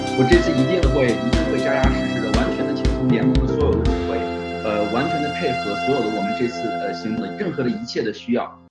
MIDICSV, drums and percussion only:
0, 0, Header, 1, 2, 480
1, 0, Start_track
1, 0, Key_signature, -1, "major"
1, 0, Tempo, 504202
1, 1746, Time_signature, 4, 2, 24, 8
1, 8264, End_track
2, 0, Start_track
2, 0, Title_t, "Drums"
2, 67, Note_on_c, 9, 42, 58
2, 162, Note_off_c, 9, 42, 0
2, 308, Note_on_c, 9, 36, 102
2, 308, Note_on_c, 9, 42, 84
2, 310, Note_on_c, 9, 38, 103
2, 317, Note_on_c, 9, 39, 80
2, 403, Note_off_c, 9, 36, 0
2, 403, Note_off_c, 9, 42, 0
2, 405, Note_off_c, 9, 38, 0
2, 412, Note_off_c, 9, 39, 0
2, 551, Note_on_c, 9, 42, 58
2, 646, Note_off_c, 9, 42, 0
2, 791, Note_on_c, 9, 36, 100
2, 795, Note_on_c, 9, 42, 68
2, 886, Note_off_c, 9, 36, 0
2, 890, Note_off_c, 9, 42, 0
2, 1032, Note_on_c, 9, 42, 65
2, 1127, Note_off_c, 9, 42, 0
2, 1266, Note_on_c, 9, 38, 89
2, 1267, Note_on_c, 9, 42, 68
2, 1269, Note_on_c, 9, 36, 98
2, 1273, Note_on_c, 9, 39, 71
2, 1362, Note_off_c, 9, 38, 0
2, 1362, Note_off_c, 9, 42, 0
2, 1364, Note_off_c, 9, 36, 0
2, 1369, Note_off_c, 9, 39, 0
2, 1505, Note_on_c, 9, 42, 55
2, 1600, Note_off_c, 9, 42, 0
2, 1747, Note_on_c, 9, 36, 89
2, 1842, Note_off_c, 9, 36, 0
2, 2229, Note_on_c, 9, 36, 95
2, 2229, Note_on_c, 9, 38, 92
2, 2236, Note_on_c, 9, 39, 83
2, 2324, Note_off_c, 9, 36, 0
2, 2324, Note_off_c, 9, 38, 0
2, 2331, Note_off_c, 9, 39, 0
2, 2712, Note_on_c, 9, 38, 46
2, 2714, Note_on_c, 9, 36, 83
2, 2808, Note_off_c, 9, 38, 0
2, 2809, Note_off_c, 9, 36, 0
2, 2949, Note_on_c, 9, 48, 49
2, 3045, Note_off_c, 9, 48, 0
2, 3070, Note_on_c, 9, 48, 49
2, 3166, Note_off_c, 9, 48, 0
2, 3192, Note_on_c, 9, 36, 83
2, 3193, Note_on_c, 9, 47, 62
2, 3288, Note_off_c, 9, 36, 0
2, 3288, Note_off_c, 9, 47, 0
2, 3433, Note_on_c, 9, 43, 72
2, 3528, Note_off_c, 9, 43, 0
2, 3549, Note_on_c, 9, 43, 67
2, 3645, Note_off_c, 9, 43, 0
2, 3668, Note_on_c, 9, 49, 59
2, 3671, Note_on_c, 9, 36, 67
2, 3763, Note_off_c, 9, 49, 0
2, 3766, Note_off_c, 9, 36, 0
2, 8264, End_track
0, 0, End_of_file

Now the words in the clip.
我这次一定会，一定会扎扎实实的，完全的听从联盟的所有的指挥，呃，完全的配合所有的我们这次呃行动的任何的一切的需要。